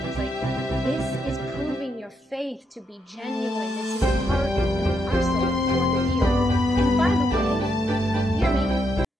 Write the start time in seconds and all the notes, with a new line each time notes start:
Already playing: G2 G3 C4 E4 G4 E5
0.02 C3 E3
0.16 C2 C3 C4
0.42 C2 C3 E3
0.56 C3 C4
0.70 C2 C3 E3
0.84 C3 C4
0.97 C2 C3 G3
1.11 C3 E3
1.26 C2 C3 C4
1.40 C3 G3
1.54 C2 C3 E3
1.67 C3 C4
1.81 cymbal swell
3.19 A3 A5
4.01 F1 F2 G3 C4 F4 G4 C5 G5, taiko, impact
4.29 F4 G4 C5 G5, taiko low
4.55 F1 F2 F4 G4 C5 G5, taiko
4.83 F4 G4 C5 G5, taiko low
5.10 F1 F2 G3 C4 F4 G4 C5 G5 C6, taiko
5.39 F4 G4 C5 G5
5.67 F1 F2 F4 G4 C5 G5
5.94 F4 G4 C5 G5
6.09 taiko low
6.21 G1 G2 G3 B3 D4 G4 B4 D5 G5 B5, taiko
6.49 D4 G4 B4 G5, taiko low
6.76 G1 G2 D4 G4 B4 G5, taiko
7.04 D4 G4 B4 G5, taiko low
7.31 G1 G2 G3 A3 B3 D4 G4 B4 D5 G5 A5, taiko
7.59 A3 D4 G4 B4 G5 A5
7.86 G1 G2 D4 G4 B4 G5
8.14 D4 G4 B4 G5
8.29 taiko low
8.40 C2 C3 G3 C4 E4 C5 E5 G5, taiko
8.69 E4 C5 G5
8.97 C2 C3 E4 C5 G5, taiko